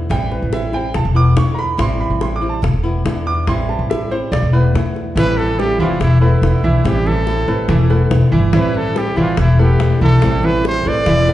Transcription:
0.09 A1 E3 G3 C4 E4 G5, high bongo
0.32 B4, high bongo
0.42 A1
0.52 E3 G3 C4 E4 E5, high bongo
0.73 G3 C4 E4 G5, high bongo
0.94 E1 A5, muted nylon-string guitar stroke, high bongo
1.05 E1
1.15 A3 B3 E4 D6
1.36 E2 D3 A3 B3 E4 C#6, high bongo, low bongo
1.54 A#5
1.58 B5, high bongo
1.77 A1 E3 G3 C4 E4 C6, high bongo
2.01 B5
2.10 A1
2.20 E3 G3 C4 E4 C6, high bongo
2.36 D6
2.41 G3 C4 E4
2.49 A5
2.62 E1, muted nylon-string guitar stroke, high bongo
2.73 E1
2.83 A3 B3 E4
3.04 E2 D3 A3 B3 E4, high bongo, low bongo
3.27 D6
3.47 A1 E3 G3 C4 E4 C6, high bongo
3.69 A5, high bongo
3.79 A1
3.90 E3 G3 C4 E4 E5, high bongo
4.11 G3 C4 E4 C5, high bongo
4.32 E1 D5, muted nylon-string guitar stroke, high bongo
4.42 E1
4.53 A3 B3 E4 B4
4.74 E2 D3 A3 B3 E4, high bongo, low bongo
4.96 high bongo
5.16 A1 E3 G3 C4 E4 B4 E5, high bongo
5.38 A4, high bongo
5.59 E3 G3 C4 E4 G4 A4, high bongo
5.79 F1 E3 G3 C4 E4 F4 E5, high bongo
6.00 E1 E4, muted nylon-string guitar stroke, high bongo
6.21 A3 B3 E4 A4 B4
6.42 E1 D3 A3 B3 E4, high bongo, low bongo
6.63 B1 E3 E4 E5, high bongo
6.84 A1 E3 G3 C4 E4 G4, high bongo
7.07 E3 E4 A4 E5, high bongo
7.27 E3 G3 C4 E4, high bongo
7.48 A1 G3 A3 C4 E4 A4 B4, high bongo
7.68 E1 E3 E4 E5, muted nylon-string guitar stroke, high bongo
7.90 A3 B3 E4 A4 B4, high bongo
8.11 E1 D3 A3 B3 E4, high bongo, low bongo
8.32 G1 E3 E4 E5
8.53 A1 E3 G3 C4 E4 B4 E5, high bongo
8.75 A4, high bongo
8.95 E3 G3 C4 E4 G4 A4, high bongo
9.16 A1 E3 G3 C4 E4 F4 E5, high bongo
9.37 E1 E4, muted nylon-string guitar stroke, high bongo
9.59 A3 B3 E4 G4 A4 B4
9.80 E1 D3 A3 B3 E4, high bongo, low bongo
10.01 B1 E3 E4 A4 E5, high bongo
10.22 A1 E3 G3 C4 E4, high bongo
10.43 E3 E4 B4 E5, high bongo
10.64 E3 G3 C4 E4 C5, high bongo
10.85 A1 G3 A3 C4 E4 A4 B4 D5, high bongo
11.06 E1 E3 E4 E5, muted nylon-string guitar stroke, high bongo
11.27 A3 B3 E4 A4 B4, high bongo

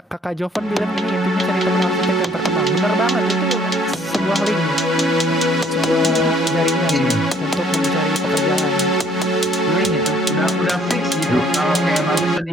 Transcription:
0.55 F#3 C#4 F#4 A4, kick, closed hi-hat
0.72 A4 A5
0.77 C#5, kick, closed hi-hat
0.98 closed hi-hat
1.08 closed hi-hat
1.40 closed hi-hat
1.61 closed hi-hat
1.82 closed hi-hat
2.03 closed hi-hat
2.24 kick, closed hi-hat
2.46 kick, closed hi-hat
2.67 closed hi-hat
2.77 closed hi-hat
3.09 closed hi-hat
3.30 closed hi-hat
3.51 closed hi-hat
3.72 closed hi-hat
3.93 E3 E4 B4, kick, closed hi-hat
4.14 B4, kick, closed hi-hat
4.36 closed hi-hat
4.45 G#5, closed hi-hat
4.78 closed hi-hat
4.99 closed hi-hat
5.20 closed hi-hat
5.41 closed hi-hat
5.62 kick, closed hi-hat
5.84 kick, closed hi-hat
6.05 closed hi-hat
6.15 closed hi-hat
6.47 closed hi-hat
6.68 closed hi-hat
6.89 closed hi-hat
7.10 closed hi-hat
7.31 F#3 F#4 A4, kick, closed hi-hat
7.36 A4
7.53 kick, closed hi-hat
7.68 A5
7.74 closed hi-hat
7.84 closed hi-hat
8.16 closed hi-hat
8.37 closed hi-hat
8.58 closed hi-hat
8.79 closed hi-hat
9.00 kick, closed hi-hat
9.22 kick, closed hi-hat
9.43 closed hi-hat
9.53 closed hi-hat
9.85 closed hi-hat
10.06 closed hi-hat
10.27 closed hi-hat
10.48 closed hi-hat
10.69 F3 C#4 F4 G#4, kick, closed hi-hat
10.87 G#4, kick, closed hi-hat
11.12 closed hi-hat
11.22 closed hi-hat
11.27 G#5
11.54 closed hi-hat
11.75 closed hi-hat
11.96 closed hi-hat
12.17 closed hi-hat

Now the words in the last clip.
kakak Jovan bilang ini intinya cari teman arsitek yang terkenal. Bener banget itu sebuah link ya, sebuah jaringan Hmm. untuk mencari pekerjaan. link itu udah udah fix gitu kalau kayak bagus tadi